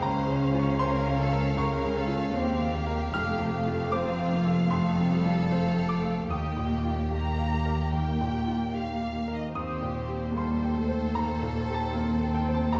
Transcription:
0.00 1.53 C#2 medium
0.00 2.31 C#2 medium
0.00 1.55 C#4 medium
0.00 0.80 C5 medium
0.00 3.10 F5 medium
0.00 0.57 A#5 medium
0.26 0.69 C#3 medium
0.53 0.96 F4 medium
0.59 0.78 C#6 medium
0.79 1.19 A#4 medium
0.79 1.22 C5 medium
0.79 1.54 C6 loud
1.07 1.48 F5 medium
1.18 1.57 A4 medium
1.33 1.74 A#4 medium
1.57 2.32 C#2 medium
1.57 2.33 C#4 medium
1.57 1.96 A#4 medium
1.57 2.70 C#6 loud
1.84 2.25 C#3 soft
1.95 2.35 A4 medium
2.07 2.50 F4 medium
2.34 3.13 D#2 medium
2.34 2.74 C4 medium
2.34 2.77 C4 medium
2.34 3.92 G4 medium
2.61 3.03 F5 medium
2.72 3.13 A#3 medium
2.86 3.13 A#4 medium
3.12 6.31 F1 medium
3.12 4.67 F2 medium
3.12 6.31 F2 medium
3.12 3.90 A3 medium
3.12 3.52 F5 medium
3.12 3.89 F6 loud
3.39 3.81 C3 medium
3.53 5.47 F5 medium
3.66 4.08 F4 soft
3.91 4.32 C4 medium
3.91 4.70 F4 medium
3.91 4.34 C5 medium
3.91 4.67 D6 medium
4.19 4.61 F5 soft
4.32 4.71 A#3 medium
4.45 4.87 A4 medium
4.70 6.27 F2 soft
4.70 5.10 A3 medium
4.70 6.31 A4 medium
4.70 5.87 C6 medium
4.98 5.41 C3 soft
5.10 5.50 G3 medium
5.25 5.67 F4 soft
5.50 5.88 A3 medium
5.50 5.94 C5 soft
5.50 6.29 F5 medium
5.79 6.21 F5 soft
5.89 6.30 A3 medium
5.89 6.27 D6 medium
6.04 6.31 A4 soft
6.29 9.30 D#2 medium
6.29 7.89 D#2 soft
6.29 9.31 D#2 medium
6.29 9.30 A#3 medium
6.29 9.30 G4 medium
6.29 7.02 G5 soft
6.29 8.70 D#6 medium
6.56 7.00 A#2 soft
6.84 7.28 F4 soft
7.10 7.55 G4 soft
7.10 7.90 A#5 medium
7.38 7.82 F5 soft
7.66 8.09 A#4 soft
7.93 9.51 D#2 soft
7.93 8.75 G5 medium
8.21 8.64 A#2 soft
8.46 8.90 F4 soft
8.73 9.17 G4 soft
8.73 9.34 F5 medium
9.01 9.44 F5 soft
9.28 9.55 A#4 soft
9.34 9.55 D#5 soft
9.53 12.80 D#2 medium
9.53 11.11 D#2 soft
9.53 9.92 C4 medium
9.53 10.32 G4 soft
9.53 12.70 C5 medium
9.53 10.32 D#6 medium
9.82 10.25 A#2 soft
9.94 10.34 C4 medium
10.08 10.51 G4 soft
10.35 10.75 G3 medium
10.35 10.78 A#3 soft
10.35 12.74 A4 medium
10.35 11.12 C6 medium
10.63 11.05 G5 soft
10.76 11.15 A3 medium
10.89 11.31 C5 soft
11.14 12.70 D#2 soft
11.14 11.94 A#3 soft
11.14 11.71 A#5 medium
11.42 11.84 A#2 soft
11.70 12.12 G4 soft
11.74 12.30 A5 medium
11.95 12.37 A#3 soft
11.95 12.74 C4 soft
12.21 12.33 G5 soft
12.34 12.53 G5 medium
12.49 12.80 C5 soft
12.54 12.73 A5 medium
12.72 12.80 D#2 medium
12.72 12.80 A#3 medium
12.72 12.80 G4 medium
12.72 12.80 D#5 medium
12.72 12.80 A#5 medium

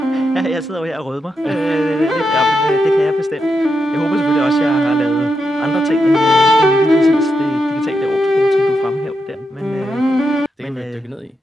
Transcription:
0.02 0.49 C4 medium
1.37 1.47 E4 medium
1.45 1.97 D4 medium
1.96 2.12 E4 medium
2.11 2.22 C5 medium
2.20 2.70 A4 loud
2.68 3.17 G4 medium
3.40 3.66 E4 medium
3.65 5.38 D4 medium
5.39 5.90 D4 medium
5.88 6.16 E4 loud
6.14 6.64 A4 loud
6.62 6.87 G4 loud
6.88 7.15 E4 loud
7.13 7.89 D4 medium
7.88 9.34 G4 medium
9.60 9.84 G3 medium
9.83 10.20 C4 medium
10.19 10.46 D4 medium

